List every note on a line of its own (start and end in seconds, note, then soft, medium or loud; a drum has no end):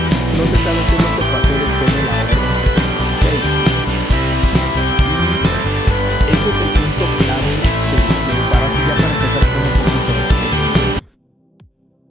0.00 0.56 E2 medium
0.00 0.54 B2 medium
0.00 0.53 E3 medium
0.00 0.54 E3 medium
0.00 0.54 G3 medium
0.00 0.55 B3 loud
0.00 0.55 E4 loud
0.10 0.31 B1 medium
0.10 snare loud
0.10 open hi-hat medium
0.33 0.53 G#1 medium
0.33 snare medium
0.45 snare medium
0.54 0.83 A1 medium
0.54 0.76 A2 medium
0.54 0.76 E3 medium
0.54 0.77 A3 loud
0.54 0.78 C4 medium
0.54 1.17 E4 medium
0.54 0.78 E4 loud
0.54 kick loud
0.54 crash loud
0.77 0.98 A2 medium
0.77 0.99 E3 medium
0.77 0.99 A3 medium
0.77 1.00 C4 medium
0.77 1.00 E4 medium
0.77 open hi-hat medium
0.89 kick medium
0.98 1.13 A1 medium
0.98 1.20 A2 medium
0.98 1.22 E3 medium
0.98 1.22 A3 medium
0.98 1.22 C4 medium
0.98 1.23 E4 medium
0.98 snare loud
0.98 open hi-hat medium
1.20 1.35 A1 medium
1.20 1.43 A2 medium
1.20 1.44 E3 medium
1.20 1.44 A3 medium
1.20 1.45 C4 medium
1.20 1.45 E4 medium
1.20 1.90 G4 loud
1.20 open hi-hat medium
1.44 1.58 A1 medium
1.44 1.65 A2 loud
1.44 1.65 E3 loud
1.44 1.66 A3 medium
1.44 1.66 C4 medium
1.44 1.67 E4 loud
1.44 kick loud
1.44 open hi-hat medium
1.65 1.80 C2 medium
1.65 1.87 A2 medium
1.65 1.88 E3 medium
1.65 1.88 A3 medium
1.65 1.89 C4 medium
1.65 1.89 E4 medium
1.65 open hi-hat medium
1.86 2.02 A1 medium
1.86 2.09 A2 medium
1.86 2.10 E3 medium
1.86 2.10 A3 loud
1.86 2.11 C4 medium
1.86 2.22 A4 loud
1.86 snare loud
1.86 open hi-hat medium
1.90 2.11 E4 medium
2.09 2.25 A1 medium
2.09 2.31 A2 medium
2.09 2.32 E3 medium
2.09 2.32 A3 medium
2.09 2.32 C4 medium
2.09 2.32 E4 medium
2.09 open hi-hat medium
2.29 2.54 B2 medium
2.29 2.78 B4 loud
2.29 2.34 D5 medium
2.29 kick loud
2.29 open hi-hat medium
2.33 2.61 B1 loud
2.33 2.54 G2 loud
2.33 2.55 D3 loud
2.33 2.55 G3 medium
2.33 2.55 B3 loud
2.33 2.55 D4 loud
2.54 2.76 G2 medium
2.54 2.75 B2 medium
2.54 2.77 D3 medium
2.54 2.77 G3 medium
2.54 2.77 B3 medium
2.54 2.78 D4 medium
2.54 open hi-hat medium
2.66 kick medium
2.76 2.91 B1 medium
2.76 2.98 G2 medium
2.76 2.98 B2 medium
2.76 3.00 D3 medium
2.76 2.99 G3 medium
2.76 2.99 B3 medium
2.76 3.00 D4 medium
2.76 3.22 G4 medium
2.76 snare loud
2.76 open hi-hat medium
2.99 3.13 B1 medium
2.99 3.20 G2 medium
2.99 3.20 B2 medium
2.99 3.20 D3 medium
2.99 3.21 G3 medium
2.99 3.21 B3 medium
2.99 3.22 D4 medium
2.99 open hi-hat medium
3.19 3.36 B1 medium
3.19 3.42 G2 loud
3.19 3.42 B2 medium
3.19 3.43 D3 loud
3.19 3.43 G3 loud
3.19 3.43 A4 medium
3.19 kick loud
3.19 open hi-hat medium
3.23 3.43 B3 medium
3.23 3.43 D4 medium
3.42 3.58 D2 medium
3.42 3.65 G2 medium
3.42 3.63 B2 medium
3.42 3.66 D3 loud
3.42 3.65 G3 medium
3.42 3.64 B3 medium
3.42 3.65 D4 medium
3.42 3.84 G4 loud
3.42 open hi-hat medium
3.65 3.80 B1 medium
3.65 3.88 G2 medium
3.65 3.86 B2 medium
3.65 3.88 D3 medium
3.65 3.87 G3 loud
3.65 3.87 B3 medium
3.65 3.87 D4 loud
3.65 snare loud
3.65 open hi-hat medium
3.78 snare soft
3.87 4.01 B1 medium
3.87 4.09 G2 medium
3.87 4.08 B2 medium
3.87 4.09 D3 medium
3.87 4.10 G3 medium
3.87 4.09 B3 medium
3.87 4.09 D4 medium
3.87 open hi-hat medium
4.10 4.38 C2 loud
4.10 4.30 C3 loud
4.10 4.32 G3 medium
4.10 4.32 C4 medium
4.10 4.33 E4 loud
4.10 4.80 E4 medium
4.10 kick loud
4.10 open hi-hat medium
4.32 4.53 C3 medium
4.32 4.55 G3 medium
4.32 4.55 C4 medium
4.32 4.55 E4 medium
4.32 open hi-hat medium
4.43 kick medium
4.43 snare soft
4.53 4.67 C2 medium
4.53 4.76 C3 medium
4.53 4.77 G3 medium
4.53 4.77 C4 medium
4.53 4.77 E4 loud
4.53 snare loud
4.53 open hi-hat medium
4.75 4.89 C2 medium
4.75 4.98 C3 medium
4.75 4.99 G3 medium
4.75 4.99 C4 medium
4.75 5.00 E4 medium
4.75 5.45 G4 loud
4.75 open hi-hat medium
4.99 5.13 C2 loud
4.99 5.19 C3 loud
4.99 5.20 G3 loud
4.99 5.21 C4 loud
4.99 5.21 E4 loud
4.99 kick loud
4.99 open hi-hat medium
5.20 5.34 E2 medium
5.20 5.41 C3 medium
5.20 5.42 G3 medium
5.20 5.43 C4 medium
5.20 5.43 E4 medium
5.20 open hi-hat medium
5.41 5.56 F1 medium
5.41 5.63 C3 medium
5.41 5.64 G3 medium
5.41 5.64 C4 medium
5.41 5.64 E4 medium
5.41 5.89 A4 medium
5.41 snare loud
5.41 open hi-hat medium
5.56 snare soft
5.64 5.79 G1 medium
5.64 5.87 G2 medium
5.64 5.87 D3 loud
5.64 5.88 G3 loud
5.64 5.88 B3 medium
5.64 5.89 D4 loud
5.64 open hi-hat medium
5.87 6.15 G1 medium
5.87 6.08 G2 medium
5.87 6.09 D3 loud
5.87 6.10 G3 medium
5.87 6.10 B3 loud
5.87 6.11 D4 loud
5.87 6.34 B4 loud
5.87 kick medium
5.87 open hi-hat medium
6.10 6.31 G2 medium
6.10 6.31 D3 medium
6.10 6.32 G3 medium
6.10 6.33 B3 medium
6.10 6.33 D4 medium
6.10 open hi-hat medium
6.21 kick medium
6.30 6.44 G1 medium
6.30 6.53 G2 medium
6.30 6.53 D3 medium
6.30 6.54 G3 medium
6.30 6.54 B3 medium
6.30 6.78 G4 medium
6.30 snare loud
6.30 open hi-hat medium
6.34 6.55 D4 medium
6.51 6.66 G1 medium
6.51 6.74 G2 medium
6.51 6.75 D3 medium
6.51 6.75 G3 medium
6.51 open hi-hat medium
6.55 6.76 B3 medium
6.55 6.76 D4 medium
6.75 6.89 G1 loud
6.75 6.96 G2 medium
6.75 6.97 D3 loud
6.75 6.97 G3 loud
6.75 6.98 B3 loud
6.75 6.99 D4 loud
6.75 6.86 A4 medium
6.75 kick loud
6.75 open hi-hat medium
6.97 7.11 B1 medium
6.97 7.19 G2 medium
6.97 7.19 D3 medium
6.97 7.20 G3 medium
6.97 7.21 B3 medium
6.97 7.21 D4 medium
6.97 7.40 G4 medium
6.97 open hi-hat medium
7.19 7.33 G1 medium
7.19 7.40 G2 medium
7.19 7.41 D3 medium
7.19 7.42 G3 medium
7.19 7.42 B3 medium
7.19 7.43 D4 medium
7.19 snare loud
7.19 open hi-hat medium
7.41 7.55 G1 medium
7.41 7.63 G2 medium
7.41 7.63 D3 medium
7.41 7.63 G3 medium
7.41 7.64 B3 medium
7.41 7.64 D4 medium
7.41 open hi-hat medium
7.63 7.92 A1 medium
7.63 7.84 A2 medium
7.63 7.85 E3 loud
7.63 7.86 A3 loud
7.63 7.86 C4 loud
7.63 8.32 E4 medium
7.63 7.87 E4 medium
7.63 kick loud
7.63 open hi-hat medium
7.85 8.07 A2 medium
7.85 8.08 E3 medium
7.85 8.09 A3 medium
7.85 8.09 C4 medium
7.85 8.10 E4 medium
7.85 open hi-hat medium
7.98 kick medium
7.98 snare soft
8.09 8.22 A1 medium
8.09 8.29 A2 medium
8.09 8.30 E3 medium
8.09 8.31 A3 medium
8.09 8.31 C4 medium
8.09 8.32 E4 loud
8.09 snare loud
8.09 open hi-hat medium
8.29 8.45 A1 medium
8.29 8.50 A2 medium
8.29 8.51 E3 medium
8.29 8.52 A3 medium
8.29 8.52 C4 medium
8.29 8.53 E4 loud
8.29 8.99 G4 loud
8.29 open hi-hat medium
8.52 8.67 A1 loud
8.52 8.72 A2 medium
8.52 8.73 E3 medium
8.52 8.74 A3 loud
8.52 8.75 C4 loud
8.52 8.75 E4 loud
8.52 kick loud
8.52 open hi-hat medium
8.74 8.88 C2 loud
8.74 8.95 A2 medium
8.74 8.96 E3 medium
8.74 8.97 A3 medium
8.74 8.97 C4 medium
8.74 8.98 E4 medium
8.74 open hi-hat medium
8.96 9.11 A1 loud
8.96 9.18 A2 medium
8.96 9.18 E3 medium
8.96 9.19 A3 medium
8.96 9.20 C4 medium
8.96 9.20 E4 medium
8.96 9.42 A4 loud
8.96 snare loud
8.96 open hi-hat medium
9.10 snare soft
9.19 9.33 A1 medium
9.19 9.40 A2 medium
9.19 9.40 E3 medium
9.19 9.41 A3 medium
9.19 9.41 C4 medium
9.19 9.41 E4 loud
9.19 open hi-hat medium
9.41 9.70 B1 medium
9.41 9.62 G2 medium
9.41 9.62 B2 medium
9.41 9.63 D3 loud
9.41 9.63 G3 medium
9.41 9.62 B3 loud
9.41 9.63 D4 loud
9.41 9.87 B4 loud
9.41 kick loud
9.41 open hi-hat medium
9.63 9.85 G2 medium
9.63 9.84 B2 medium
9.63 9.85 D3 medium
9.63 9.85 G3 medium
9.63 9.85 B3 medium
9.63 9.86 D4 medium
9.63 open hi-hat medium
9.75 kick medium
9.75 snare soft
9.84 9.99 B1 loud
9.84 10.06 G2 medium
9.84 10.05 B2 medium
9.84 10.07 D3 medium
9.84 10.06 G3 medium
9.84 10.07 B3 medium
9.84 10.08 D4 loud
9.84 10.31 G4 medium
9.84 snare loud
9.84 open hi-hat medium
10.07 10.22 B1 medium
10.07 10.29 G2 medium
10.07 10.28 B2 medium
10.07 10.30 D3 medium
10.07 10.29 G3 medium
10.07 10.29 B3 medium
10.07 10.30 D4 loud
10.07 open hi-hat medium
10.29 10.44 B1 loud
10.29 10.51 G2 medium
10.29 10.49 B2 loud
10.29 10.52 D3 loud
10.29 10.50 G3 medium
10.29 10.51 B3 loud
10.29 10.51 D4 loud
10.29 10.53 A4 medium
10.29 kick loud
10.29 open hi-hat medium
10.50 10.66 D2 medium
10.50 10.73 G2 medium
10.50 10.72 B2 medium
10.50 10.74 D3 loud
10.50 10.73 G3 medium
10.50 10.73 B3 medium
10.50 10.74 D4 medium
10.50 10.93 G4 medium
10.50 open hi-hat medium
10.73 10.89 B1 medium
10.73 10.95 G2 medium
10.73 10.95 B2 medium
10.73 10.96 D3 medium
10.73 10.96 G3 loud
10.73 10.96 B3 medium
10.73 10.97 D4 medium
10.73 snare loud
10.73 open hi-hat medium
10.86 snare soft
10.96 11.00 B1 medium
10.96 11.00 G2 medium
10.96 11.00 B2 medium